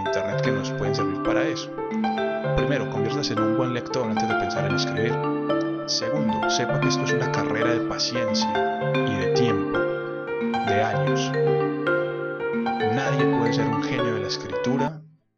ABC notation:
X:1
M:4/4
L:1/16
Q:1/4=113
K:Gdor
V:1 name="Grand piano"
e z c z3 G z2 c z3 A z g | e z c z3 G z2 c z3 A z g | f z d z3 A z2 d z3 c z a | f z d z3 A z2 d z3 c z a |
f z c z3 G z2 c z3 B z g | f z c z3 G z2 c z3 B z g | ^f z ^c z a z A z2 c z3 =B z a |]
V:2 name="Marimba"
G z2 G z3 D z E z6 | G z2 G z3 D z E z6 | F z2 F z A z D z E z6 | F z2 F z A z D z E z6 |
G z2 G z B z D z F z6 | G z2 G z B z D z F z6 | A z2 A z =B z D z ^F z6 |]
V:3 name="Marimba"
z2 D, C z8 z2 A, z | z2 D, C z8 z2 A, z | z2 D, C z8 z2 A, z | z2 D, C z8 z2 A, z |
z2 D, C z8 z2 B, z | z2 D, C z8 z2 B, z | z2 D, ^C z8 z2 =B, z |]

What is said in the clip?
internet que nos pueden servir para eso. Primero, conviértase en un buen lector antes de pensar en escribir. Segundo, sepa que esto es una carrera de paciencia y de tiempo, de años. Nadie puede ser un genio de la escritura